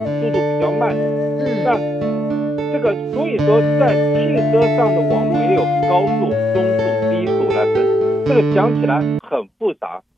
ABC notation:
X:1
M:3/4
L:1/16
Q:1/4=61
K:Dm
V:1 name="Flute"
d8- d2 z2 | d4 e4 f4 | ^c4 A6 z2 |]
V:2 name="Nylon-string guitar"
D, A F A,2 A F A, D A F A, | D, A, A A, F A F A, D F A A, | A,, A, A A, G A G A, D, A, D A, |]